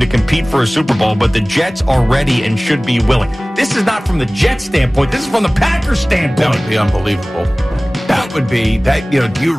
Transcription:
Already playing: sub bass F1, string section B2 F#4, harp B2 F#3 D4 C#5
0.01 closed hi-hat
0.18 sub bass F#1, harp F#3 C#4 E4 B4, string section F#3 E4, kick, closed hi-hat
0.38 closed hi-hat
0.52 closed hi-hat
0.74 closed hi-hat
0.88 snare, closed hi-hat
1.10 closed hi-hat
1.24 kick, closed hi-hat
1.46 closed hi-hat
1.58 closed hi-hat
1.80 kick
1.93 sub bass E1, harp F#3 C#4 E4 B4, kick, closed hi-hat
2.14 closed hi-hat
2.30 snare, closed hi-hat
2.50 closed hi-hat
2.65 harp F#3 C#4 E4 B4, closed hi-hat
2.84 closed hi-hat
3.00 sub bass G1, string section G3 F#4, harp G3 D4 F#4, kick, closed hi-hat
3.04 harp B4
3.20 closed hi-hat
3.34 closed hi-hat
3.38 harp G3 D4 F#4 B4
3.56 closed hi-hat
3.70 harp G3 D4 F#4 B4, snare, closed hi-hat
4.06 kick, closed hi-hat
4.28 closed hi-hat
4.40 kick, closed hi-hat
4.62 closed hi-hat
4.76 sub bass A1, kick, closed hi-hat
4.96 harp G3 D4 F#4 B4, kick, closed hi-hat
5.12 snare, closed hi-hat
5.33 closed hi-hat
5.48 sub bass A#1, kick, closed hi-hat
5.66 closed hi-hat
5.81 sub bass B1, string section B2 C#5, harp B2 F#3 D4, kick, closed hi-hat
5.85 harp C#5
6.03 horn section E3 C#4 E4, closed hi-hat
6.16 horn section D3 F#3 C#4 F#4, closed hi-hat
6.38 closed hi-hat
6.52 horn section D3 F#3 C#4 F#4, snare, closed hi-hat
6.75 closed hi-hat
6.88 kick, closed hi-hat
7.10 closed hi-hat
7.23 horn section A3 A#3 F#4 A4, closed hi-hat
7.45 kick
7.58 sub bass A1, harp B2 F#3 D4 C#5, horn section F#3 B3 D4 B4, kick, closed hi-hat
7.79 closed hi-hat
7.95 snare, closed hi-hat
8.15 closed hi-hat
8.30 harp B2 F#3 D4 C#5, closed hi-hat
8.48 closed hi-hat
8.65 sub bass B1, string section F#4, kick, closed hi-hat
8.85 horn section E3 C#4 E4, closed hi-hat
8.99 horn section D3 F#3 C#4 F#4, closed hi-hat
9.21 closed hi-hat
9.35 horn section D3 F#3 C#4 F#4, snare, closed hi-hat

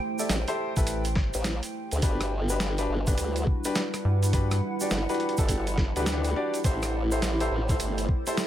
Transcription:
Already playing: analog synth pad A3 E4 G4 C5, ambient pad G5
0.19 grand piano E4 G4 A4 D5, shaker
0.29 wobble bass A1, snare, closed hi-hat, shaker
0.48 grand piano E4 G4 A4 C5, closed hi-hat, shaker
0.76 analog synth bass A1, grand piano E4 G4 A4 B4, kick, closed hi-hat, shaker
0.87 closed hi-hat, shaker
1.05 closed hi-hat, shaker
1.15 kick, snare
1.34 wobble bass A1, closed hi-hat, shaker
1.44 snare, closed hi-hat, shaker
1.63 closed hi-hat, shaker
1.91 wobble bass D2, closed hi-hat, shaker
2.02 wobble bass G1, analog synth pad G3 D4 F#4 B4, grand piano D4 F#4 G4 B4, ambient pad E4, kick, closed hi-hat, shaker
2.21 cross-stick, closed hi-hat, shaker
2.49 grand piano D4 F#4 G4 B4, shaker
2.60 snare, closed hi-hat, shaker
2.78 grand piano D4 F#4 G4 B4, closed hi-hat, shaker
2.89 wobble bass G1
3.07 grand piano D4 F#4 G4 B4, kick, closed hi-hat, shaker
3.16 wobble bass D2, ambient pad F#5, closed hi-hat, shaker
3.36 closed hi-hat, shaker
3.47 kick
3.64 grand piano D4 F#4 G4 B4, closed hi-hat, shaker
3.75 snare, closed hi-hat, shaker
3.94 cross-stick, closed hi-hat, shaker
4.05 analog synth bass G2
4.23 closed hi-hat, shaker
4.33 grand piano D4 F#4 G4 B4, analog synth pad G4, kick, closed hi-hat, shaker
4.51 cross-stick, closed hi-hat, shaker
4.80 grand piano D4 F#4 G4 D5, shaker
4.90 wobble bass G1, snare, closed hi-hat, shaker
5.09 grand piano D4 F#4 G4 B4, closed hi-hat, shaker
5.14 closed hi-hat
5.20 closed hi-hat
5.29 closed hi-hat
5.37 wobble bass G1, grand piano D4 F#4 G4 A4, kick, closed hi-hat, shaker
5.49 kick, closed hi-hat, shaker
5.67 closed hi-hat, shaker
5.78 kick, snare
5.96 wobble bass D2, grand piano D4 F#4 G4 B4, closed hi-hat, shaker
6.06 grand piano D4 F#4 G4 B4, snare, closed hi-hat, shaker
6.24 closed hi-hat, shaker
6.36 grand piano D4 F#4 G4 D5
6.54 closed hi-hat, shaker
6.64 wobble bass A1, analog synth pad A3 E4 C5, grand piano E4 G4 A4 C5, kick, closed hi-hat, shaker
6.78 ambient pad A4
6.82 cross-stick, closed hi-hat, shaker
7.07 ambient pad D5
7.11 grand piano E4 G4 A4 C5, shaker
7.22 snare, closed hi-hat, shaker
7.40 grand piano E4 G4 A4 C5, closed hi-hat, shaker
7.51 wobble bass A1
7.69 grand piano E4 G4 A4 C5, kick, closed hi-hat, shaker
7.80 wobble bass G1, closed hi-hat, shaker
7.98 closed hi-hat, shaker
8.09 kick
8.19 ambient pad G5
8.27 grand piano E4 G4 A4 C5, closed hi-hat, shaker
8.37 snare, closed hi-hat, shaker

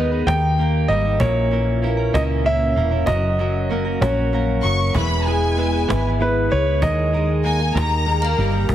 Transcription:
Already playing: fingered electric bass D#2, steel-string acoustic guitar D#3 G#3, clean electric guitar G#3 B3 D#4 B4, grand piano D#5
0.12 clean electric guitar B3 D#4 B4
0.26 fingered electric bass D#2, clean electric guitar D#3 A#3 D#4 G4 A#4, grand piano G5, cajon slap
0.58 clean electric guitar A#3 D#4 G4 A#4, cajon slap
0.88 fingered electric bass G#1, steel-string acoustic guitar G3, clean electric guitar A#3 D#4 G4 A#4, grand piano D#5, cajon slap
1.05 clean electric guitar D#4 G4 A#4
1.20 fingered electric bass A#1, steel-string acoustic guitar A#2, clean electric guitar A#3 C#4 E4 A#4, grand piano C#5, cajon bass
1.51 steel-string acoustic guitar E3, clean electric guitar A#3 C#4 E4 A#4, cajon slap
1.82 clean electric guitar A#3 C#4 E4 A#4, cajon slap
1.97 clean electric guitar C#4 E4 A#4
2.13 fingered electric bass C#2, clean electric guitar A#3 C#4 E4 A#4, grand piano D#5, cajon slap
2.44 clean electric guitar A#3 C#4 E4 A#4, grand piano E5, cajon slap
2.76 fingered electric bass E1, steel-string acoustic guitar E3, clean electric guitar A#3 C#4 E4 A#4, cajon slap
2.91 clean electric guitar C#4 E4 A#4
3.06 fingered electric bass F#1, steel-string acoustic guitar F#2, clean electric guitar F#3 C#4 F#4 A#4, grand piano D#5, cajon bass
3.38 clean electric guitar F#3 C#4 F#4 A#4, cajon slap
3.69 clean electric guitar F#3 C#4 F#4 A#4, steel-string acoustic guitar A#3, cajon slap
3.85 clean electric guitar C#4 F#4 A#4
4.01 fingered electric bass A#1, clean electric guitar F#3 C#4 F#4 A#4, grand piano C#5, cajon slap
4.32 clean electric guitar F#3 C#4 F#4 A#4, steel-string acoustic guitar A#3, cajon slap
4.63 fingered electric bass F#1, clean electric guitar F#3 C#4 F#4 A#4, violin section C#6
4.80 clean electric guitar C#4 F#4 A#4
4.95 fingered electric bass E1, clean electric guitar E3 G#3 B3 E4 B4, violin section B5, cajon bass
5.26 clean electric guitar G#3 B3 E4 B4, violin section G#5, cajon slap
5.57 clean electric guitar G#3 B3 E4 B4, cajon slap
5.73 clean electric guitar B3 E4 B4
5.88 fingered electric bass G#1, clean electric guitar E3 G#3 B3 E4 B4, cajon slap
6.19 clean electric guitar G#3 B3 E4 B4, grand piano B4, cajon slap
6.50 fingered electric bass C#2, clean electric guitar G#3 B3 E4 B4, grand piano C#5, cajon slap
6.66 clean electric guitar B3 E4 B4
6.81 fingered electric bass D#2, clean electric guitar D#3 G#3 D#4 G#4 A#4, grand piano D#5, cajon bass
7.12 clean electric guitar G#3 D#4 G#4 A#4, cajon slap
7.44 clean electric guitar G#3 D#4 G#4 A#4, steel-string acoustic guitar A#3, violin section G#5
7.59 clean electric guitar D#4 G#4 A#4
7.75 fingered electric bass D#2, clean electric guitar D#3 A#3 D#4 G4 A#4, violin section A#5, cajon slap
8.06 steel-string acoustic guitar G#3, clean electric guitar A#3 D#4 G4 A#4
8.22 steel-string acoustic guitar A#3
8.38 fingered electric bass G1, steel-string acoustic guitar G3, clean electric guitar A#3 D#4 G4 A#4, cajon slap
8.53 clean electric guitar D#4 G4 A#4
8.69 fingered electric bass G#1, steel-string acoustic guitar G#2, cajon bass

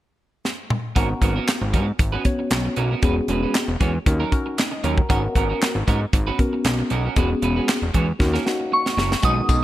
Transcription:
0.45 snare
0.70 mid tom
0.95 analog synth bass G#1, clean electric guitar B3 C#4 F#4 A#4, tine electric piano B3 C#4 F#4 A#4, kick, closed hi-hat
1.10 muted clean electric guitar stroke
1.22 analog synth bass G#1, clean electric guitar B3 C#4 F#4 A#4, kick, closed hi-hat
1.36 clean electric guitar B3 C#4 F#4 A#4
1.48 snare, clap, closed hi-hat
1.61 analog synth bass G#1, muted clean electric guitar stroke
1.73 analog synth bass G#2, clean electric guitar B3 C#4 F#4 A#4, kick, closed hi-hat
1.87 muted clean electric guitar stroke
1.99 analog synth bass G#1, muted clean electric guitar stroke, kick, closed hi-hat
2.12 clean electric guitar B3 C#4 F#4 B4
2.25 tine electric piano B3 C#4 F#4 C#5, muted clean electric guitar stroke, kick, closed hi-hat
2.39 muted clean electric guitar stroke
2.51 analog synth bass B1, muted clean electric guitar stroke, snare, clap, closed hi-hat
2.65 muted clean electric guitar stroke
2.76 analog synth bass B1, clean electric guitar B3 C#4 F#4 A#4, closed hi-hat
2.91 clean electric guitar B3 C#4 F#4 A#4
3.02 analog synth bass E1, clean electric guitar G#3 C#4 F#4 B4, tine electric piano B3 C#4 F#4 G#4, kick, closed hi-hat
3.17 muted clean electric guitar stroke
3.28 analog synth bass E1, clean electric guitar G#3 C#4 F#4 B4, closed hi-hat
3.43 clean electric guitar G#3 C#4 F#4 B4
3.55 snare, clap, closed hi-hat
3.68 analog synth bass E1, muted clean electric guitar stroke
3.80 analog synth bass E2, clean electric guitar G#3 C#4 F#4 C#5, kick, closed hi-hat
3.94 muted clean electric guitar stroke
4.06 analog synth bass D#2, tine electric piano C#4 D#4 F#4 A#4, muted clean electric guitar stroke, kick, closed hi-hat
4.20 clean electric guitar F#3 C#4 D#4 A#4
4.31 tine electric piano C#4 D#4 F#4 A#4, muted clean electric guitar stroke, kick, closed hi-hat
4.46 muted clean electric guitar stroke
4.58 muted clean electric guitar stroke, snare, clap, closed hi-hat
4.71 tine electric piano D#5, muted clean electric guitar stroke
4.84 analog synth bass D#2, clean electric guitar F#3 C#4 D#4 A#4, tine electric piano A#4 C#5, closed hi-hat
4.97 tine electric piano F#4 A#4, muted clean electric guitar stroke, kick
5.09 analog synth bass G#1, clean electric guitar B3 C#4 F#4 A#4, tine electric piano B3 C#4 F#4 A#4, kick, closed hi-hat
5.23 muted clean electric guitar stroke
5.35 analog synth bass G#1, clean electric guitar B3 C#4 F#4 A#4, kick, closed hi-hat
5.49 clean electric guitar B3 C#4 F#4 A#4
5.62 snare, clap, closed hi-hat
5.75 analog synth bass G#1, muted clean electric guitar stroke
5.87 analog synth bass G#2, clean electric guitar B3 C#4 F#4 A#4, kick, closed hi-hat
6.01 muted clean electric guitar stroke
6.13 analog synth bass G#1, muted clean electric guitar stroke, kick, closed hi-hat
6.27 clean electric guitar B3 C#4 F#4 B4
6.39 tine electric piano B3 C#4 F#4 A#4, muted clean electric guitar stroke, kick, closed hi-hat
6.53 muted clean electric guitar stroke
6.65 analog synth bass B1, muted clean electric guitar stroke, snare, clap, closed hi-hat
6.79 muted clean electric guitar stroke
6.90 analog synth bass B1, clean electric guitar B3 C#4 F#4 A#4, closed hi-hat
7.05 clean electric guitar B3 C#4 F#4 A#4
7.16 analog synth bass E1, clean electric guitar G#3 C#4 F#4 B4, tine electric piano B3 C#4 F#4 G#4, kick, closed hi-hat
7.30 muted clean electric guitar stroke
7.42 analog synth bass E1, clean electric guitar G#3 C#4 F#4 B4, closed hi-hat
7.56 clean electric guitar G#3 C#4 F#4 B4
7.69 snare, clap, closed hi-hat
7.82 analog synth bass E1, muted clean electric guitar stroke
7.94 analog synth bass E2, clean electric guitar G#3 C#4 F#4 C#5, kick, closed hi-hat
8.08 muted clean electric guitar stroke
8.19 analog synth bass D#2, tine electric piano A#3 C#4 D#4 F#4, muted clean electric guitar stroke, kick, snare
8.33 clean electric guitar A#3 C#4 F#4 A#4, snare
8.45 tine electric piano A#3 C#4 D#4 F#4, muted clean electric guitar stroke, snare
8.60 muted clean electric guitar stroke
8.72 synth bell C#6, muted clean electric guitar stroke
8.86 muted clean electric guitar stroke, snare
8.97 analog synth bass F#1, clean electric guitar A#3 C#4 F#4 A#4, snare
9.11 muted clean electric guitar stroke, snare
9.22 analog synth bass B1, analog synth pad D#3 G#3 B3 F#4, tine electric piano G#3 C#4 D#4 F#4, clean electric guitar G#3 D#4 F#4 B4, synth bell D#6, kick, closed hi-hat, tambourine
9.37 muted clean electric guitar stroke
9.49 analog synth bass B1, muted clean electric guitar stroke, kick, closed hi-hat, tambourine

